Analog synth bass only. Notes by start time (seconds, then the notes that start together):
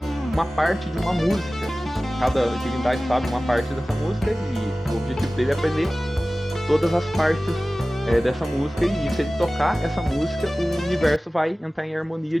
0.00 D2
0.34 D2
0.97 A1
1.31 D2
1.95 A1
2.27 D2
3.23 D2
3.88 A1
4.21 G1
4.85 D2
5.18 G1
5.85 D2
6.17 G1
7.14 G1
7.79 C2
8.12 D2
8.77 A1
9.08 D2
9.73 A1
10.06 D2
11.03 D2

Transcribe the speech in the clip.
uma parte de uma música. Cada divindade sabe uma parte dessa música e o objetivo dele é aprender todas as partes é, dessa música e se ele tocar essa música, o universo vai entrar em harmonia